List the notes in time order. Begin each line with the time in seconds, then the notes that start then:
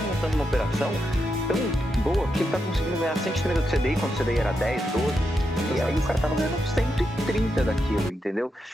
Already playing: G#3 B3 D#4 E4 G#4
0.12 G#1 B3 D#4 E4 G#4 A4, closed hi-hat
0.33 A1 A3 C#4 E4 G#4, kick, closed hi-hat
0.53 C#4 E4 G#4 B4, kick, closed hi-hat
0.64 A1
0.72 A2 A3 C#4 E4 F#4 G#4 A4 C#5, snare, closed hi-hat
0.92 A1 C#4 E4 G#4 B4, closed hi-hat
1.13 A3 C#4 E4 G#4, kick, closed hi-hat
1.33 C#4 E4 G#4, closed hi-hat
1.53 A3 C#4 E4 G#4, snare, closed hi-hat
1.73 B1 C#4 E4 G#4, kick, closed hi-hat
1.93 C#2 C#3 G#3 B3 E4 G#4, kick, closed hi-hat
2.13 B3 E4 G#4 B4, kick, closed hi-hat
2.25 C#2
2.34 C#3 G#3 B3 E4 G#4 C#5, snare, closed hi-hat
2.54 G#2 B3 E4 G#4 B4, closed hi-hat
2.74 C#3 G#3 B3 E4 G#4 B4, kick, closed hi-hat
2.94 B3 C#4 E4 G#4, closed hi-hat
3.14 G#3 B3 C#4 E4 G#4, snare, closed hi-hat
3.35 F#1 B3 E4 G#4, closed hi-hat
3.56 G#1 G#2 D#3 F#3 B3 D#4 G#4 B4, kick, closed hi-hat
3.76 F#3 B3 D#4 G#4 B4, kick, closed hi-hat
3.86 G#1 A4
3.95 G#2 F#3 B3 D#4 G#4 C#5, snare, closed hi-hat
4.16 G#1 F#3 B3 D#4 G#4 B4, closed hi-hat
4.36 B1 B2 D#3 F#3 B3 D#4 G#4 A4, kick, closed hi-hat
4.56 F#3 B3 D#4 F#4 A4, closed hi-hat
4.76 F#3 B3 D#4 F#4 A4, snare
4.87 snare
4.96 D#2 F#3 B3 D#4 F#4 A4, snare
5.07 snare
5.16 E2 E3 G#3 B3 D#4 E4 G#4 B4, kick, crash
5.37 B3 D#4 E4 G#4, kick, closed hi-hat
5.56 E3 G#3 B3 D#4 E4 G#4 A4 B4, snare, closed hi-hat
5.76 D#2 B3 D#4 E4 G#4, closed hi-hat
5.96 C#2 G#3 B3 D#4 E4 G#4 C#5, kick, closed hi-hat
6.00 G#4
6.17 B1 B3 C#4 D#4 E4 G#4, kick, closed hi-hat
6.36 E3 G#3 B3 D#4 E4 G#4 B4, snare, closed hi-hat
6.57 G#1 B3 D#4 G#4, closed hi-hat
6.77 A1 A3 C#4 E4 G#4 A4 C#5 G#5, kick, closed hi-hat
6.98 C#4 E4 G#4, kick, closed hi-hat
7.17 A3 C#4 E4 G#4 A4, snare, closed hi-hat
7.37 A1 C#4 E4 G#4, kick, closed hi-hat
7.57 E2 A3 C#4 E4 G#4, kick, closed hi-hat
7.77 C#2 C#4 E4 G#4, kick, closed hi-hat
7.98 G#1 A3 C#4 E4 G#4, snare, closed hi-hat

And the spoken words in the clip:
montando uma operação tão boa, porque ele está conseguindo ganhar 130 do CDI, quando o CDI era 10, 12, e Exato. aí o cara estava ganhando 130 daquilo, entendeu?